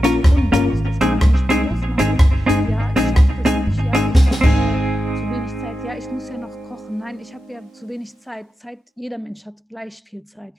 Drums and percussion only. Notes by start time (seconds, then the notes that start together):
0.04 closed hi-hat
0.24 kick, cross-stick
0.54 closed hi-hat
1.01 closed hi-hat
1.21 kick, cross-stick
1.50 closed hi-hat
1.99 closed hi-hat
2.19 kick, cross-stick
2.49 closed hi-hat
2.96 closed hi-hat
3.16 kick, cross-stick
3.46 closed hi-hat
3.95 closed hi-hat
4.15 kick, snare
4.31 snare
4.43 kick, crash